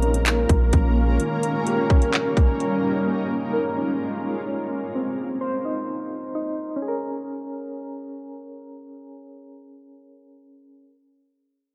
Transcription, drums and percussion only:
0.02 closed hi-hat
0.14 closed hi-hat
0.26 clap, closed hi-hat
0.49 kick, closed hi-hat
0.73 kick, closed hi-hat
1.20 closed hi-hat
1.43 closed hi-hat
1.67 closed hi-hat
1.90 kick, closed hi-hat
2.02 closed hi-hat
2.14 clap, closed hi-hat
2.37 kick, closed hi-hat
2.60 closed hi-hat

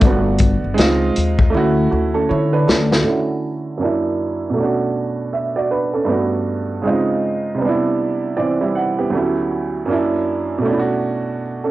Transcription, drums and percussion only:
0.01 kick, closed hi-hat
0.38 kick, closed hi-hat
0.78 snare, closed hi-hat
1.16 closed hi-hat
1.39 kick
2.69 snare
2.92 snare

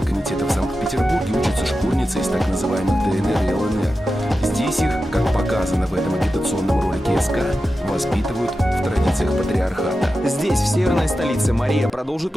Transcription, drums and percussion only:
0.02 kick, shaker
0.15 closed hi-hat, shaker
0.26 open hi-hat, shaker
0.39 closed hi-hat, shaker
0.49 kick, snare, clap, shaker
0.62 closed hi-hat, shaker
0.73 open hi-hat, shaker
0.86 closed hi-hat, shaker
0.97 kick, shaker
1.10 closed hi-hat, shaker
1.21 open hi-hat, shaker
1.33 closed hi-hat, shaker
1.45 kick, snare, clap, shaker
1.58 closed hi-hat, shaker
1.69 open hi-hat, shaker
1.81 closed hi-hat, shaker
1.93 kick, shaker
2.05 closed hi-hat, shaker
2.16 open hi-hat, shaker
2.29 closed hi-hat, shaker
2.40 kick, snare, clap, shaker
2.53 closed hi-hat, shaker
2.64 open hi-hat, shaker
2.77 closed hi-hat, shaker
2.87 kick, shaker
3.00 closed hi-hat, shaker
3.12 open hi-hat, shaker
3.24 closed hi-hat, shaker
3.35 kick, snare, clap, shaker
3.48 closed hi-hat, shaker
3.59 open hi-hat, shaker
3.72 closed hi-hat, shaker
3.83 kick, shaker
3.95 closed hi-hat, shaker
4.07 open hi-hat, shaker
4.19 closed hi-hat, shaker
4.30 kick, snare, clap, shaker
4.43 closed hi-hat, shaker
4.54 open hi-hat, shaker
4.67 closed hi-hat, shaker
4.78 kick, shaker
4.91 closed hi-hat, shaker
5.02 open hi-hat, shaker
5.14 closed hi-hat, shaker
5.26 kick, snare, clap, shaker
5.39 closed hi-hat, shaker
5.49 open hi-hat, shaker
5.62 closed hi-hat, shaker
5.73 kick, shaker
5.86 closed hi-hat, shaker
5.97 open hi-hat, shaker
6.10 closed hi-hat, shaker
6.21 kick, snare, clap, shaker
6.34 closed hi-hat, shaker
6.45 open hi-hat, shaker
6.58 closed hi-hat, shaker
6.68 kick, shaker
6.81 closed hi-hat, shaker
6.93 open hi-hat, shaker
7.05 closed hi-hat, shaker
7.16 kick, snare, clap, shaker
7.29 closed hi-hat, shaker
7.40 open hi-hat, shaker
7.53 closed hi-hat, shaker
7.64 kick, shaker
7.77 closed hi-hat, shaker
7.88 open hi-hat, shaker
8.01 closed hi-hat, shaker
8.11 kick, snare, clap, shaker
8.24 closed hi-hat, shaker
8.35 open hi-hat, shaker
8.48 closed hi-hat, shaker
8.59 kick, shaker
8.72 closed hi-hat, shaker
8.83 open hi-hat, shaker
8.95 closed hi-hat, shaker
9.07 kick, snare, clap, shaker
9.20 closed hi-hat, shaker
9.31 open hi-hat, shaker
9.43 closed hi-hat, shaker
9.54 kick, shaker
9.67 closed hi-hat, shaker
9.78 open hi-hat, shaker
9.91 closed hi-hat, shaker
10.02 kick, snare, clap, shaker
10.15 closed hi-hat, shaker
10.26 open hi-hat, shaker
10.39 closed hi-hat, shaker
10.49 kick, shaker
10.62 closed hi-hat, shaker
10.74 open hi-hat, shaker
10.86 closed hi-hat, shaker
10.97 kick, snare, clap, shaker
11.10 closed hi-hat, shaker
11.21 open hi-hat, shaker
11.34 closed hi-hat, shaker
11.45 kick, shaker
11.57 closed hi-hat, shaker
11.69 open hi-hat, shaker
11.81 closed hi-hat, shaker

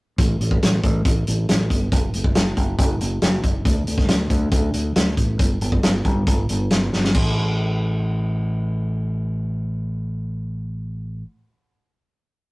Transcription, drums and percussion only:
0.18 kick, closed hi-hat
0.41 closed hi-hat
0.51 kick
0.62 snare, closed hi-hat
0.84 kick, closed hi-hat
1.05 kick, closed hi-hat
1.27 closed hi-hat
1.49 snare, closed hi-hat
1.70 kick, closed hi-hat
1.92 kick, closed hi-hat
2.14 closed hi-hat
2.24 kick
2.35 snare, closed hi-hat
2.57 kick, closed hi-hat
2.79 kick, closed hi-hat
3.01 closed hi-hat
3.22 snare, closed hi-hat
3.44 kick, closed hi-hat
3.65 kick, closed hi-hat
3.87 closed hi-hat
3.98 kick, snare
4.08 snare, closed hi-hat
4.30 kick, closed hi-hat
4.51 kick, closed hi-hat
4.73 closed hi-hat
4.96 snare, closed hi-hat
5.17 kick, closed hi-hat
5.39 kick, closed hi-hat
5.61 closed hi-hat
5.72 kick
5.83 snare, closed hi-hat
6.05 kick, closed hi-hat
6.27 kick, closed hi-hat
6.49 closed hi-hat
6.70 snare, closed hi-hat
6.93 snare
7.04 snare
7.15 kick, crash

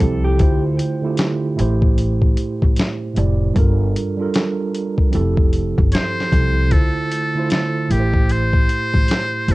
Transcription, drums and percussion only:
0.01 kick, closed hi-hat
0.39 kick, closed hi-hat
0.79 closed hi-hat
1.17 snare, closed hi-hat
1.59 closed hi-hat
1.82 kick
1.98 closed hi-hat
2.22 kick
2.37 closed hi-hat
2.62 kick
2.76 snare, closed hi-hat
3.16 closed hi-hat
3.56 kick, closed hi-hat
3.96 closed hi-hat
4.34 snare, closed hi-hat
4.74 closed hi-hat
4.98 kick
5.13 closed hi-hat
5.37 kick
5.53 closed hi-hat
5.78 kick
5.92 snare, closed hi-hat
6.20 snare
6.32 kick, closed hi-hat
6.71 kick, closed hi-hat
7.11 closed hi-hat
7.50 snare, closed hi-hat
7.91 closed hi-hat
8.14 kick
8.29 closed hi-hat
8.53 kick
8.69 closed hi-hat
8.94 kick
9.08 snare, closed hi-hat
9.48 closed hi-hat

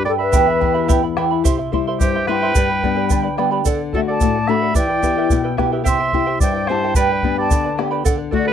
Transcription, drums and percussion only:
0.33 bombo low, shaker
0.62 bombo low
0.89 bombo low, shaker
1.17 bombo rim
1.45 bombo low, shaker
1.73 bombo low
2.00 bombo low, shaker
2.27 bombo rim
2.55 bombo low, shaker
2.83 bombo low
3.10 bombo low, shaker
3.38 bombo rim
3.65 bombo low, shaker
3.93 bombo low
4.21 bombo low, shaker
4.48 bombo rim
4.75 bombo low, shaker
5.03 bombo low, shaker
5.30 bombo low, shaker
5.58 bombo rim, bombo low
5.86 bombo low, shaker
6.13 bombo low
6.40 bombo low, shaker
6.67 bombo rim
6.95 bombo low, shaker
7.22 bombo low
7.51 bombo low, shaker
7.79 bombo rim
8.06 bombo low, shaker
8.32 bombo low

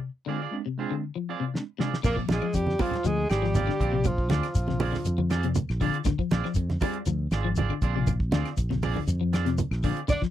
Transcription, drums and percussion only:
1.55 snare
1.80 snare
1.94 snare
2.04 kick, crash, high conga, low conga, claves, shekere
2.17 kick
2.29 snare, closed hi-hat, high conga, shekere
2.42 claves
2.54 kick, closed hi-hat, high conga, shekere
2.67 snare, high conga
2.79 kick, open hi-hat, high conga, claves, shekere
2.91 snare, closed hi-hat, low conga
3.04 closed hi-hat, high conga, shekere
3.30 snare, closed hi-hat, claves, shekere
3.44 snare
3.55 closed hi-hat, high conga, low conga, shekere
3.67 snare, claves
3.80 kick, closed hi-hat, shekere
4.04 kick, closed hi-hat, high conga, low conga, claves, shekere
4.18 kick
4.30 snare, closed hi-hat, high conga, shekere
4.43 snare, closed hi-hat, claves
4.55 kick, closed hi-hat, high conga, shekere
4.68 snare, high conga
4.80 open hi-hat, high conga, claves, shekere
4.93 snare, low conga
5.05 closed hi-hat, high conga, shekere
5.18 high conga
5.30 snare, closed hi-hat, claves, shekere
5.43 closed hi-hat
5.55 closed hi-hat, high conga, low conga, shekere
5.69 snare, claves
5.81 kick, open hi-hat, shekere
5.94 closed hi-hat
6.05 kick, snare, closed hi-hat, high conga, low conga, claves, shekere
6.19 kick
6.30 snare, closed hi-hat, high conga, shekere
6.44 snare, claves
6.54 kick, closed hi-hat, high conga, shekere
6.70 snare, high conga
6.80 kick, open hi-hat, high conga, claves, shekere
6.94 closed hi-hat
7.05 closed hi-hat, shekere
7.31 snare, closed hi-hat, claves, shekere
7.56 closed hi-hat, high conga, low conga, shekere
7.70 claves
7.82 kick, closed hi-hat, shekere
8.07 kick, closed hi-hat, high conga, low conga, claves, shekere
8.20 kick
8.32 snare, closed hi-hat, high conga, shekere
8.45 snare, closed hi-hat, claves
8.57 kick, closed hi-hat, high conga, shekere
8.71 snare, high conga
8.82 open hi-hat, high conga, claves, shekere
8.96 low conga
9.08 closed hi-hat, high conga, shekere
9.33 snare, closed hi-hat, claves, shekere
9.46 snare, closed hi-hat
9.58 closed hi-hat, high conga, low conga, shekere
9.71 snare, claves
9.83 kick, open hi-hat, shekere
9.97 closed hi-hat
10.08 kick, closed hi-hat, high conga, low conga, claves, shekere
10.22 kick, snare

